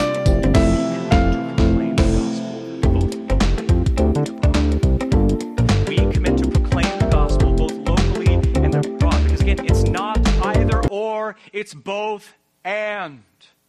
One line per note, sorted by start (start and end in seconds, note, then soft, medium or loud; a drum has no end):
0.00 2.79 C3 medium
0.00 0.24 G3 medium
0.00 0.22 A#3 medium
0.00 0.12 D4 medium
0.00 0.22 D4 medium
0.00 0.23 F4 medium
0.00 0.24 F4 medium
0.00 0.23 G4 medium
0.00 0.56 D5 loud
0.15 muted clean electric guitar stroke medium
0.15 closed hi-hat medium
0.26 0.40 F1 loud
0.26 2.81 E3 medium
0.26 2.81 F3 medium
0.26 0.53 A3 medium
0.26 2.81 A3 medium
0.26 0.54 C4 medium
0.26 0.55 E4 medium
0.26 0.55 G4 medium
0.26 kick loud
0.26 closed hi-hat medium
0.26 tambourine medium
0.43 0.53 G1 loud
0.43 0.52 C4 medium
0.43 closed hi-hat medium
0.54 0.75 F1 loud
0.54 0.75 A3 loud
0.54 0.75 C4 loud
0.54 0.76 E4 loud
0.54 1.08 E5 medium
0.54 kick loud
0.54 snare loud
0.54 crash medium
1.11 1.33 F1 loud
1.11 1.32 A3 loud
1.11 1.33 C4 medium
1.11 1.33 E4 loud
1.11 2.22 F5 medium
1.11 kick loud
1.11 snare loud
1.58 1.76 F1 loud
1.58 1.77 A3 loud
1.58 1.77 C4 loud
1.58 1.77 E4 loud
1.58 kick loud
1.58 snare loud
1.98 2.18 F1 loud
1.98 2.18 A3 loud
1.98 2.19 C4 loud
1.98 2.19 E4 loud
1.98 kick loud
1.98 snare loud
1.98 crash medium
2.83 3.06 F1 loud
2.83 2.91 G#3 medium
2.83 2.97 A3 medium
2.83 3.96 C4 medium
2.83 3.96 E4 medium
2.83 3.96 G4 medium
2.83 kick loud
2.83 closed hi-hat medium
2.89 3.96 A3 medium
3.01 closed hi-hat soft
3.12 muted clean electric guitar stroke soft
3.12 closed hi-hat medium
3.30 3.38 G1 medium
3.30 3.38 C4 medium
3.30 closed hi-hat medium
3.41 3.55 F1 medium
3.41 muted clean electric guitar stroke soft
3.41 snare loud
3.41 clap medium
3.41 closed hi-hat medium
3.58 3.67 A3 medium
3.58 closed hi-hat medium
3.69 3.83 F2 loud
3.69 3.82 C4 medium
3.69 kick medium
3.69 closed hi-hat medium
3.86 kick medium
3.86 closed hi-hat soft
3.97 4.12 D2 loud
3.97 5.09 A3 medium
3.97 4.11 C4 medium
3.97 5.10 C4 medium
3.97 5.10 E4 medium
3.97 5.11 G4 medium
3.97 closed hi-hat medium
4.15 4.24 D3 medium
4.15 closed hi-hat medium
4.26 muted clean electric guitar stroke soft
4.26 closed hi-hat medium
4.43 4.52 D2 medium
4.43 4.52 D4 medium
4.43 kick medium
4.43 closed hi-hat soft
4.54 4.77 D2 loud
4.54 4.68 D4 medium
4.54 snare loud
4.54 clap medium
4.54 closed hi-hat medium
4.72 muted clean electric guitar stroke soft
4.72 closed hi-hat soft
4.83 4.97 C2 medium
4.83 kick medium
4.83 closed hi-hat medium
5.01 5.09 C4 medium
5.01 closed hi-hat soft
5.11 5.34 G1 loud
5.11 5.25 G3 medium
5.11 6.23 A#3 medium
5.11 6.24 D4 medium
5.11 6.24 F4 medium
5.11 6.25 A4 medium
5.11 kick loud
5.11 closed hi-hat medium
5.29 closed hi-hat medium
5.41 muted clean electric guitar stroke soft
5.41 closed hi-hat medium
5.58 5.67 A#1 loud
5.58 5.67 A#3 medium
5.58 closed hi-hat medium
5.69 5.83 G1 medium
5.69 muted clean electric guitar stroke soft
5.69 snare loud
5.69 clap medium
5.69 closed hi-hat medium
5.87 5.96 G3 medium
5.87 closed hi-hat medium
5.97 6.11 G2 loud
5.97 6.11 A#3 medium
5.97 kick loud
5.97 closed hi-hat medium
6.15 kick medium
6.15 closed hi-hat soft
6.25 6.49 C2 loud
6.25 7.38 A#3 medium
6.25 6.40 A#3 medium
6.25 7.38 D4 medium
6.25 7.38 F4 medium
6.25 6.83 G4 medium
6.25 closed hi-hat medium
6.44 closed hi-hat medium
6.55 muted clean electric guitar stroke soft
6.55 kick medium
6.55 closed hi-hat medium
6.72 6.81 C2 medium
6.72 6.81 C4 medium
6.72 kick medium
6.72 closed hi-hat soft
6.83 7.00 D5 medium
6.83 7.00 G5 medium
6.83 muted clean electric guitar stroke soft
6.83 snare loud
6.83 clap medium
6.83 closed hi-hat medium
7.00 7.10 C2 medium
7.00 7.09 A#3 medium
7.00 7.12 A#4 medium
7.00 7.12 E5 medium
7.00 kick medium
7.00 closed hi-hat medium
7.12 7.26 F1 loud
7.12 7.25 G3 medium
7.12 7.29 A4 medium
7.12 7.29 D5 medium
7.12 kick medium
7.12 closed hi-hat medium
7.29 7.38 G1 medium
7.29 7.41 G4 medium
7.29 7.57 C5 medium
7.29 closed hi-hat medium
7.40 7.63 F1 loud
7.40 8.52 A3 medium
7.40 7.54 A3 medium
7.40 8.53 C4 medium
7.40 8.53 E4 medium
7.40 8.54 G4 medium
7.40 kick loud
7.40 closed hi-hat medium
7.58 closed hi-hat medium
7.69 muted clean electric guitar stroke soft
7.69 closed hi-hat medium
7.86 7.96 G1 medium
7.86 7.95 C4 medium
7.86 closed hi-hat medium
7.98 8.12 F1 loud
7.98 muted clean electric guitar stroke soft
7.98 snare loud
7.98 clap medium
7.98 closed hi-hat medium
8.15 8.24 A3 medium
8.15 closed hi-hat medium
8.26 8.40 F2 loud
8.26 8.40 C4 medium
8.26 kick loud
8.26 closed hi-hat medium
8.43 kick medium
8.43 closed hi-hat soft
8.54 8.69 D2 loud
8.54 9.66 A3 medium
8.54 9.67 C4 medium
8.54 8.69 C4 medium
8.54 9.67 E4 medium
8.54 8.64 F#4 medium
8.54 closed hi-hat medium
8.63 9.71 G4 medium
8.72 8.81 D3 loud
8.72 closed hi-hat medium
8.83 muted clean electric guitar stroke soft
8.83 closed hi-hat medium
9.01 9.10 D2 medium
9.01 9.10 D4 medium
9.01 kick medium
9.01 closed hi-hat medium
9.12 9.35 D2 medium
9.12 9.26 D4 medium
9.12 snare loud
9.12 clap medium
9.12 closed hi-hat medium
9.29 muted clean electric guitar stroke soft
9.29 closed hi-hat soft
9.40 9.54 C2 medium
9.40 kick medium
9.40 closed hi-hat medium
9.58 9.67 C4 medium
9.58 closed hi-hat soft
9.69 9.92 G1 loud
9.69 9.83 G3 medium
9.69 9.77 A3 medium
9.69 10.81 D4 medium
9.69 10.82 F4 medium
9.69 10.26 A4 medium
9.69 kick loud
9.69 closed hi-hat medium
9.75 10.81 A#3 medium
9.86 closed hi-hat medium
9.97 muted clean electric guitar stroke soft
9.97 closed hi-hat medium
10.15 10.24 A#1 medium
10.15 10.24 A#3 medium
10.15 closed hi-hat medium
10.26 10.40 G1 loud
10.26 muted clean electric guitar stroke soft
10.26 snare loud
10.26 clap loud
10.26 closed hi-hat medium
10.43 10.52 G3 medium
10.43 10.55 G4 medium
10.43 10.55 C5 medium
10.43 closed hi-hat medium
10.54 10.68 G2 loud
10.54 10.69 A#3 medium
10.54 10.72 A4 medium
10.54 10.72 D5 medium
10.54 kick medium
10.54 closed hi-hat medium
10.72 10.88 C5 medium
10.72 10.88 F5 medium
10.72 kick medium
10.72 closed hi-hat medium
10.82 10.88 C2 loud
10.82 10.88 A#3 medium
10.82 10.88 D4 medium
10.82 10.88 F4 medium
10.82 10.88 G4 medium
10.82 closed hi-hat medium